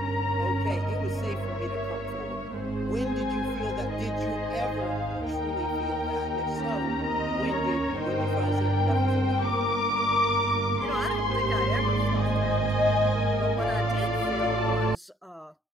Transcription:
0.00 2.51 G1 soft
0.00 2.51 G2 soft
0.00 1.16 C#4 soft
0.00 1.17 A#4 soft
0.00 2.52 A#4 soft
0.00 0.70 A#5 medium
0.71 1.18 D#5 medium
1.19 1.65 C4 soft
1.19 2.53 C#5 medium
1.19 2.55 E5 soft
1.65 2.09 A#3 soft
2.10 2.54 A#3 soft
2.54 5.22 G#1 soft
2.54 5.22 G#2 soft
2.54 3.91 C4 soft
2.54 3.00 G#4 soft
2.54 3.88 C5 medium
3.01 3.45 G#4 soft
3.01 3.87 G#5 medium
3.46 3.91 A#4 soft
3.91 6.55 D#4 soft
3.91 5.26 G#4 soft
3.91 5.25 C5 soft
3.91 4.79 D#5 medium
4.82 5.26 F5 medium
5.25 7.94 D#2 medium
5.25 6.55 A#4 medium
5.25 6.56 A#4 medium
5.25 6.56 G5 medium
6.58 7.03 C#4 medium
6.58 7.04 G4 medium
6.58 7.91 A#4 medium
6.58 7.95 A#5 medium
7.04 7.48 C4 medium
7.04 7.48 D#5 medium
7.49 7.95 C#4 medium
7.49 7.95 C#5 medium
7.94 10.79 G1 medium
7.94 10.79 G2 medium
7.94 8.41 D#4 medium
7.94 10.78 A#4 medium
7.94 8.43 C5 medium
7.94 9.40 G5 medium
8.42 8.93 D4 medium
8.42 8.93 A#4 medium
8.91 9.41 C4 medium
8.91 9.43 C5 medium
9.41 13.61 A#3 medium
9.41 10.83 A#4 medium
9.41 10.82 D6 loud
10.81 13.61 G#1 medium
10.81 13.62 G#2 medium
10.81 11.27 G#4 medium
10.81 11.28 G#4 medium
10.81 12.20 C6 medium
11.29 11.74 G4 medium
11.29 11.75 C5 medium
11.74 12.20 G#4 medium
11.74 12.20 D5 medium
12.18 12.64 C5 medium
12.18 13.60 D#5 medium
12.18 13.58 G#5 medium
12.65 13.12 C5 medium
13.12 13.60 A#4 medium
13.59 14.95 A1 medium
13.59 14.95 A2 medium
13.59 14.95 F4 medium
13.59 14.95 A4 medium
13.59 14.95 D5 medium
13.59 14.55 F5 medium
14.58 14.95 A5 medium

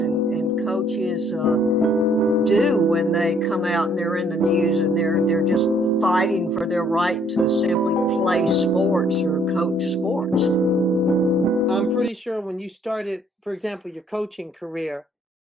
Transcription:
0.00 0.98 A3 medium
0.00 0.99 C4 medium
0.00 0.99 D#4 medium
0.00 1.00 F#4 medium
0.00 1.03 B4 medium
1.44 1.80 A3 medium
1.44 1.82 C4 medium
1.44 1.81 D#4 medium
1.44 1.83 F#4 medium
1.44 1.83 B4 medium
1.81 2.16 A3 medium
1.81 2.17 D4 medium
1.81 2.17 D#4 medium
1.81 2.18 G4 medium
1.81 2.18 B4 loud
2.18 2.53 A3 medium
2.18 2.54 D4 medium
2.18 2.54 D#4 medium
2.18 2.55 G4 medium
2.18 2.55 B4 medium
2.55 3.95 G3 medium
2.55 3.95 D4 medium
2.55 3.96 E4 medium
2.55 3.96 F#4 medium
2.55 3.96 B4 medium
4.40 5.10 G3 medium
4.40 5.11 D4 medium
4.40 5.11 E4 medium
4.40 5.12 F#4 medium
4.40 5.12 B4 medium
5.14 5.50 G3 medium
5.14 5.50 D4 medium
5.14 5.51 E4 medium
5.14 5.51 F#4 medium
5.14 5.51 B4 medium
5.51 6.91 A3 medium
5.51 6.91 C4 medium
5.51 6.92 E4 medium
5.51 6.92 G4 medium
5.51 6.92 C5 medium
7.36 8.06 A3 medium
7.36 8.07 C4 medium
7.36 8.07 E4 medium
7.36 7.75 G4 medium
7.36 7.76 C5 medium
7.75 7.96 D5 medium
7.75 7.95 B5 medium
7.96 8.32 B4 medium
7.96 8.32 G5 medium
8.34 8.69 G4 medium
8.34 8.69 E5 medium
8.48 9.87 F#3 medium
8.48 9.88 C4 medium
8.48 9.88 D4 medium
8.48 9.88 E4 medium
8.48 9.89 B4 medium
10.32 11.03 F#3 medium
10.32 11.03 C4 medium
10.32 11.04 D4 medium
10.32 11.04 E4 medium
10.32 10.42 A4 medium
10.42 11.08 B4 medium
11.07 11.42 F#3 medium
11.07 11.43 C4 medium
11.07 11.43 D4 medium
11.07 11.43 E4 medium
11.07 11.44 B4 medium
11.44 12.08 A3 medium
11.44 12.08 C4 medium
11.44 12.08 D#4 medium
11.44 12.08 F#4 medium
11.44 12.08 B4 medium

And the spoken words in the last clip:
and and coaches uh, do when they come out and they're in the news and they're they're just fighting for their right to simply play sports or coach sports. I'm pretty sure when you started, for example, your coaching career,